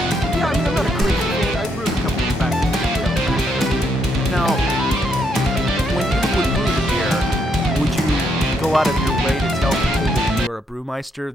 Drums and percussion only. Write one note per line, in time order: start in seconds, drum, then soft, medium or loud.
0.11 snare loud
0.11 ride loud
0.22 kick medium
0.33 kick medium
0.33 ride medium
0.54 kick loud
0.54 ride loud
0.66 kick medium
0.77 kick medium
0.77 ride medium
0.88 kick medium
0.99 snare loud
0.99 ride loud
1.10 kick loud
1.21 ride medium
1.43 kick loud
1.43 ride loud
1.54 kick medium
1.65 ride medium
1.86 snare loud
1.86 ride loud
1.97 kick medium
2.08 kick medium
2.08 ride medium
2.19 kick medium
2.30 kick medium
2.30 ride loud
2.41 kick medium
2.52 ride medium
2.63 kick loud
2.63 snare soft
2.73 snare loud
2.73 ride loud
2.84 kick loud
2.95 kick medium
2.95 ride medium
3.06 kick medium
3.17 kick medium
3.17 ride medium
3.28 kick medium
3.39 kick medium
3.39 ride medium
3.61 snare loud
3.61 ride loud
3.71 kick medium
3.82 kick medium
3.82 ride medium
4.04 kick loud
4.04 ride loud
4.15 kick medium
4.25 kick medium
4.25 ride medium
4.37 kick medium
4.48 snare loud
4.48 ride loud
4.58 kick loud
4.70 ride medium
4.91 kick loud
4.91 ride loud
5.02 kick medium
5.13 ride medium
5.35 snare loud
5.35 ride loud
5.46 kick medium
5.57 kick medium
5.57 ride medium
5.68 kick medium
5.79 kick medium
5.79 ride loud
5.90 kick medium
6.01 ride medium
6.12 kick medium
6.23 snare loud
6.23 ride loud
6.34 kick loud
6.44 kick medium
6.44 ride medium
6.56 kick medium
6.67 kick medium
6.67 crash loud
6.78 kick medium
6.89 kick medium
6.89 ride medium
7.11 snare loud
7.11 ride medium
7.21 kick loud
7.32 kick medium
7.32 ride medium
7.54 kick medium
7.54 ride medium
7.65 kick medium
7.76 kick medium
7.76 ride medium
7.87 kick medium
7.87 snare soft
7.97 snare loud
7.97 ride loud
8.09 kick loud
8.19 ride medium
8.41 kick loud
8.41 ride medium
8.53 kick medium
8.64 ride medium
8.85 snare loud
8.85 ride loud
8.96 kick loud
9.07 kick medium
9.07 ride medium
9.18 kick medium
9.29 kick loud
9.29 ride loud
9.40 kick medium
9.50 ride medium
9.62 kick medium
9.71 snare loud
9.71 ride loud
9.83 kick loud
9.94 kick medium
9.94 ride medium
10.05 kick medium
10.16 kick loud
10.16 ride loud
10.27 kick medium
10.37 kick medium
10.37 ride medium